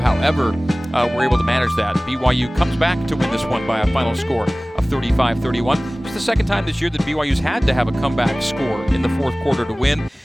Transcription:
<<
  \new Staff \with { instrumentName = "Lead electric guitar" } { \time 4/4 \key a \minor \tempo 4 = 95 r4. d''16 gis''16 d'''8 d'''4 r8 | r4 <a' d''>8 <a' c''>8 <c' a'>8 a'4 r8 | r1 | r4 <a' d''>8 <a' c''>8 <c' a'>8 a'4 r8 | }
  \new Staff \with { instrumentName = "Horn section" } { \time 4/4 \key a \minor <d' e' gis' d''>8. r8. <d' e' gis' d''>4 r8. <d' e' gis' d''>16 r8 | r1 | r1 | r1 | }
  \new Staff \with { instrumentName = "Clean electric guitar" } { \time 4/4 \key a \minor <b d' gis'>16 r8. <b d' gis'>16 r16 <b d' gis'>16 r8 <b d' gis'>16 r8 <b d' gis'>16 r8 <d' gis'>16 | <e a c' g'>16 r8. <e a c' g'>16 r16 <e a c' g'>16 r8 <e a c' g'>16 r8 <e a c' g'>16 r8 <a c' g'>16 | r4 <e a c' g'>16 r16 <e a c' g'>16 r8 <e a c' g'>16 r8 <e a c' g'>16 r8 <a c' g'>16 | r4 <e a c' g'>16 r16 <e a c' g'>16 r8 <e a c' g'>16 r8 <e a c' g'>16 r8 <a c' g'>16 | }
  \new Staff \with { instrumentName = "Tine electric piano" } { \time 4/4 \key a \minor <e gis b d'>8 <e gis b d'>2 r4 <e gis b d'>8 | <g b c' e'>8 <g a c' e'>2 r4 <g b c' e'>8 | <g b c' e'>8 <g b c' e'>2 r4 <g b c' e'>8 | <g b c' e'>8 <g a c' e'>2 r4 <g b c' e'>8 | }
  \new Staff \with { instrumentName = "Fingered electric bass" } { \clef bass \time 4/4 \key a \minor e,2 e,4. b,,16 r16 | a,,2 e,4. a,,8 | a,,2 a,,4. e,16 r16 | a,,2 e,4. a,,8 | }
  \new DrumStaff \with { instrumentName = "Drums" } \drummode { \time 4/4 <hho bd>8 hho8 <hho sn>8 hho8 <hho bd>8 hho8 <hho sn>8 <hho bd>8 | <cymc bd>8 hho8 <hho sn>16 sn16 hho8 <hho bd>8 hho8 <hho sn>8 <hho bd>8 | <hho bd>8 hho8 <hho sn>8 hho8 <hho bd>8 hho8 <hho sn>8 <hho bd sn>8 | <hho bd>8 hho16 sn16 <hho sn>8 hho8 <hho bd>8 hho8 <hho sn>8 <hho bd sn>8 | }
>>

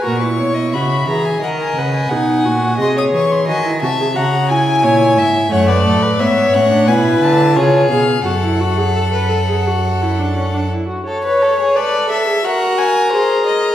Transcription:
<<
  \new Staff \with { instrumentName = "Violin" } { \time 4/4 \key cis \minor \tempo 4 = 87 cis'''4 b''8 ais''16 gis''16 fis''16 gis''16 fis''16 gis''4~ gis''16 | bis''16 dis'''16 cis'''16 bis''16 gis''8 a''8 ais''8 gis''4. | \key fis \minor fis''16 d''8. e''8 fis''8 gis''8 a''8 cis''8 eis''8 | fis''2.~ fis''8 r8 |
r16 cis''8. d''8 e''8 fis''8 gis''8 bis'8 dis''8 | }
  \new Staff \with { instrumentName = "Violin" } { \time 4/4 \key cis \minor ais'16 b'16 cis''16 dis''16 e''4 dis''4 fis''4 | dis''16 cis''8. dis''8 e''8 fis''8 gis''8 cis''8 e''8 | \key fis \minor cis''16 b'16 a'16 b'16 cis''4 b'4 gis'4 | a'2.~ a'8 r8 |
a'16 b'16 a'16 gis'16 a'4 ais'2 | }
  \new Staff \with { instrumentName = "Viola" } { \time 4/4 \key cis \minor fis'16 e'8. fis'8 gis'8 ais'8 b'8 dis'8 fis'8 | gis'4 fis'16 e'16 fis'16 gis'16 fis'8 e'4. | \key fis \minor a4 b8 cis'16 d'16 e'4 eis'8 gis'8 | fis'16 e'16 fis'16 gis'16 a'16 b'16 a'16 gis'16 fis'8 e'16 d'16 cis'16 d'16 e'16 fis'16 |
cis''4 b'8 a'16 gis'16 fis'4 gis'4 | }
  \new Staff \with { instrumentName = "Cello" } { \clef bass \time 4/4 \key cis \minor ais,8 b,8 cis8 e8 dis8 cis8 b,8 ais,8 | bis,8 e8 dis8 bis,8 cis4 ais,8 gis,8 | \key fis \minor fis,8 a,8 gis,8 a,8 b,8 d8 cis8 b,8 | fis,2.~ fis,8 r8 |
r1 | }
>>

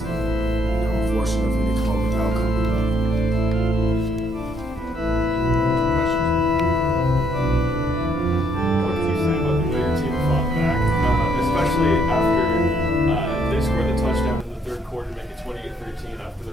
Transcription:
<<
  \new Staff \with { instrumentName = "Pipe organ" } { \time 12/8 \key a \minor \tempo 4. = 50 << { c''1~ c''4. r8 | b'1~ b'8 a'4. | b'8 c''8 b'2.~ b'8 d''8 c''8 b'8 | } \\ { e'8. f'16 e'16 d'16 c'8. d'16 e'16 f'16 e'16 d'16 c'16 d'16 e'16 f'16 e'8. d'16 c'16 b16 | e'2. d'2. | b4. d'4. e'4. a4. | } >> }
  \new Staff \with { instrumentName = "Pipe organ" } { \clef bass \time 12/8 \key a \minor <a,, a,>1~ <a,, a,>4. r8 | <a,, a,>8 <b,, b,>16 <c, c>16 <d, d>8 <e, e>8 <f, f>16 <d, d>16 <c, c>8 <b,, b,>8 <d, d>16 <e, e>16 <f, f>8 <g, g>8 <f, f>16 <e, e>16 <d, d>8 | <e, e>8 <d, d>8 <e, e>16 <a,, a,>16 <b,, b,>8 <c, c>16 <d, d>16 <e, e>8 a8 <f, f>16 <e, e>16 <d, d>8 <c, c>4. | }
>>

